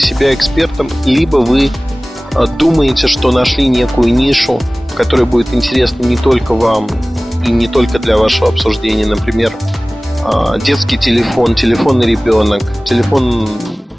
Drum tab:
CC |x---------------|----------------|----------------|----------------|
HH |xxoxxxoxxxoxxxox|xxoxxxoxxxoxxxox|xxoxxxoxxxoxxxox|xxoxxxoxxxoxxxox|
SH |xxxxxxxxxxxxxxxx|xxxxxxxxxxxxxxxx|xxxxxxxxxxxxxxxx|xxxxxxxxxxxxxxxx|
CP |----x------xx---|----x------xx---|----x------xx---|----x-------x---|
BD |o---o---o---o---|o---o---o---o---|o---o---o---o---|o---o---o---o---|

CC |----------------|----------------|
HH |xxoxxxoxxxoxxxox|xxoxxxoxxxoxxxox|
SH |xxxxxxxxxxxxxxxx|xxxxxxxxxxxxxxxx|
CP |----x------xx---|----x------xx---|
BD |o---o---o---o---|o---o---o---o---|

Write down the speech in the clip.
себя экспертом, либо вы а, думаете, что нашли некую нишу, которая будет интересна не только вам и не только для вашего обсуждения. Например, детский телефон, телефонный ребенок, телефон